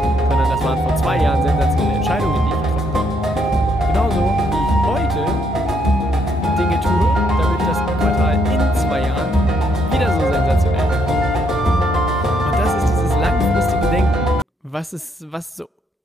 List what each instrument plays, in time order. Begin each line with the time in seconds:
Already playing: nylon-string guitar C#4 G#4 C5, flute G#5
0.02 upright bass C#2, nylon-string guitar F3, pandeiro, shaker, surdo
0.18 nylon-string guitar C#4 G#4 C5, pandeiro, tamborim, shaker
0.31 flute A#5, pandeiro, tamborim
0.44 pandeiro, shaker
0.61 upright bass D#2, nylon-string guitar D#3 C#4 G4 B4, flute G5, pandeiro, tamborim, shaker, surdo
0.77 flute F#5, pandeiro, shaker
0.89 flute D#5, pandeiro, tamborim, surdo
1.03 upright bass B1, nylon-string guitar C#4 G4 B4, flute G5, pandeiro, tamborim, shaker
1.19 upright bass D#2, nylon-string guitar D#3, pandeiro, shaker, surdo
1.35 nylon-string guitar C#4 G4 B4, pandeiro, shaker
1.48 flute F#5, pandeiro, tamborim, shaker
1.61 upright bass D#2, pandeiro, tamborim, shaker
1.76 upright bass G#1, nylon-string guitar G#3 D#4 G4 C5, flute G5, pandeiro, shaker, surdo
1.93 pandeiro, shaker
2.05 flute G#5, pandeiro, tamborim
2.19 upright bass G#1, nylon-string guitar D#4 G4 C5, flute C6, pandeiro, shaker
2.36 upright bass D#2, nylon-string guitar D#3, pandeiro, shaker, surdo
2.51 nylon-string guitar D#4 G4 C5, pandeiro, tamborim, shaker
2.64 pandeiro, tamborim
2.78 pandeiro, shaker
2.93 upright bass G#2, nylon-string guitar G#3 D#4 G4 C5, flute C6, pandeiro, tamborim, shaker, surdo
3.10 pandeiro, shaker
3.22 flute D#5, pandeiro, tamborim, shaker
3.35 upright bass D#2, nylon-string guitar D#4 G4 C5, flute G5, pandeiro, tamborim, shaker
3.51 upright bass G#1, nylon-string guitar D#3, pandeiro, shaker, surdo
3.67 nylon-string guitar D#4 G4 C5, pandeiro, shaker
3.79 flute F5, pandeiro, tamborim, shaker
3.93 upright bass D2, nylon-string guitar C#4 F4 A#4, pandeiro, tamborim, shaker
4.09 upright bass G1, nylon-string guitar G3, flute G5, pandeiro, shaker, surdo
4.26 pandeiro, shaker
4.38 nylon-string guitar C#4 F4 A#4, pandeiro, tamborim, shaker
4.51 upright bass G1, flute A#5, pandeiro, shaker
4.68 upright bass G2, nylon-string guitar G3, pandeiro, shaker, surdo
4.84 nylon-string guitar C#4 F4 A#4, pandeiro, tamborim, shaker
4.95 flute F5, pandeiro, tamborim, shaker
5.10 flute G5, pandeiro, shaker
5.27 upright bass C2, nylon-string guitar C3 A#3 C#4 E4, pandeiro, tamborim, shaker, surdo
5.43 pandeiro, shaker
5.53 nylon-string guitar A#3 C#4 E4, flute E5, pandeiro, tamborim, shaker
5.66 upright bass G2, flute G#5, pandeiro, tamborim, shaker
5.84 upright bass C2, nylon-string guitar G3, pandeiro, shaker, surdo
5.99 nylon-string guitar A#3 C#4 E4, pandeiro, shaker
6.12 flute G5, pandeiro, tamborim, shaker
6.26 upright bass E2, pandeiro, tamborim, shaker
6.42 upright bass F2, nylon-string guitar F3 G#3 D#4, cavaquinho D#4 G#4 C5 F5, flute G#5, pandeiro, shaker, surdo
6.57 cavaquinho G#4 C5 F5, pandeiro, shaker
6.70 muted cavaquinho stroke, pandeiro, tamborim
6.84 upright bass F2, nylon-string guitar G#3 D#4 G4, cavaquinho G#4 C5 F5, flute A#5, pandeiro, shaker
7.00 upright bass C2, nylon-string guitar C3, cavaquinho D#4 G#4 C5 F5, pandeiro, shaker, surdo
7.15 nylon-string guitar G#3 D#4 G4, cavaquinho G#4 C5 F5, pandeiro, tamborim, shaker
7.29 flute C6, pandeiro, tamborim
7.42 cavaquinho G#4 C5 F5, pandeiro, shaker
7.57 nylon-string guitar F3 G#3 D#4 G4, upright bass F3, cavaquinho D#4 G#4 C5 F5, flute A#5, pandeiro, tamborim, shaker, surdo
7.73 cavaquinho G#4 C5 F5, flute G#5, pandeiro, shaker
7.87 flute C5, muted cavaquinho stroke, pandeiro, tamborim, surdo
7.99 upright bass C2, nylon-string guitar G#3 D#4 G4, cavaquinho G#4 C5 F5, flute F5, pandeiro, tamborim, shaker
8.17 upright bass F2, nylon-string guitar C3, pandeiro, shaker, surdo
8.32 nylon-string guitar G#3 D#4 G4, pandeiro, shaker
8.44 cavaquinho D#4 G#4 C5 F5, flute D#5, pandeiro, tamborim, shaker
8.58 upright bass C#2, cavaquinho G#4 C5 F5, pandeiro, tamborim, shaker
8.74 upright bass C2, nylon-string guitar C4 D#4 A#4 D5, cavaquinho D#4 A#4 C5 D#5, flute F5, pandeiro, shaker, surdo
8.89 cavaquinho A#4 C5 D#5, pandeiro, shaker
9.02 muted cavaquinho stroke, pandeiro, tamborim, shaker
9.15 upright bass C2, nylon-string guitar D#4 A#4 D5, cavaquinho A#4 C5 D#5, pandeiro, shaker
9.32 upright bass D#2, nylon-string guitar G3, cavaquinho D#4 A#4 C5 D#5, pandeiro, shaker, surdo
9.47 nylon-string guitar D#4 A#4 D5, cavaquinho A#4 C5 D#5, pandeiro, tamborim, shaker
9.61 flute A5, pandeiro, tamborim, shaker
9.73 cavaquinho A#4 C5 D#5, pandeiro, shaker
9.90 upright bass F2, nylon-string guitar F3 D#4 A4 C5, cavaquinho D#4 A4 C5 F5, flute G5, pandeiro, tamborim, shaker, surdo
10.05 cavaquinho A4 C5 F5, flute F5, pandeiro, shaker
10.18 flute C5, muted cavaquinho stroke, pandeiro, tamborim
10.31 upright bass C2, nylon-string guitar D#4 A4 C5, cavaquinho A4 C5 F5, flute F5, pandeiro, tamborim, shaker
10.50 upright bass F2, nylon-string guitar C3, pandeiro, shaker, surdo
10.65 nylon-string guitar D#4 A4 C5, pandeiro, shaker
10.75 cavaquinho D#4 A4 C5 F5, flute D#5, pandeiro, tamborim, shaker
10.89 upright bass C2, cavaquinho A4 C5 F5, pandeiro, tamborim, shaker
11.06 upright bass A#1, nylon-string guitar A#3 D4 A4 C5, cavaquinho A#4 D5 F5 A5, flute F5, pandeiro, shaker, surdo
11.21 cavaquinho D5 F5 A5, pandeiro, shaker
11.35 flute A5, muted cavaquinho stroke, pandeiro, tamborim, shaker
11.48 upright bass A#1, nylon-string guitar D4 A4 C5, cavaquinho D5 F5 A5, flute D6, pandeiro, shaker
11.66 upright bass F2, nylon-string guitar F3, cavaquinho A#4 D5 F5 A5, pandeiro, shaker, surdo
11.80 nylon-string guitar D4 A4 C5, cavaquinho D5 F5 A5, pandeiro, tamborim, shaker
11.94 flute C6, pandeiro, tamborim
12.07 cavaquinho D5 F5 A5, pandeiro, shaker
12.23 upright bass A#2, nylon-string guitar A#3 D4 A4 C5, cavaquinho A#4 D5 F5 A5, flute D6, pandeiro, tamborim, shaker, surdo
12.40 cavaquinho D5 F5 A5, pandeiro, shaker
12.52 flute F5, muted cavaquinho stroke, pandeiro, tamborim, shaker, surdo
12.65 upright bass F2, nylon-string guitar D4 A4 C5, cavaquinho D5 F5 A5, flute G5, pandeiro, tamborim, shaker
12.81 upright bass A#1, nylon-string guitar F3, pandeiro, shaker, surdo
12.96 nylon-string guitar D4 A4 C5, pandeiro, shaker
13.10 cavaquinho A#4 D5 F5 A5, flute F5, pandeiro, tamborim
13.23 upright bass A1, cavaquinho D5 F5 A5, pandeiro, tamborim, shaker
13.39 upright bass G1, nylon-string guitar G3 D4 F4 B4, cavaquinho D4 G4 B4 F5, pandeiro, shaker, surdo
13.54 nylon-string guitar D4 F4 B4, cavaquinho G4 B4 F5, pandeiro, shaker
13.68 muted cavaquinho stroke, pandeiro, tamborim, shaker
13.81 upright bass G1, nylon-string guitar D4 F4 B4, cavaquinho G4 B4 F5, flute G5, pandeiro, shaker
13.97 upright bass D2, nylon-string guitar D3, cavaquinho D4 G4 B4 F5, pandeiro, shaker, surdo
14.13 cavaquinho G4 B4 F5, pandeiro, tamborim, shaker
14.26 nylon-string guitar D4 F4 B4, flute B5, pandeiro, tamborim, shaker
14.39 cavaquinho F5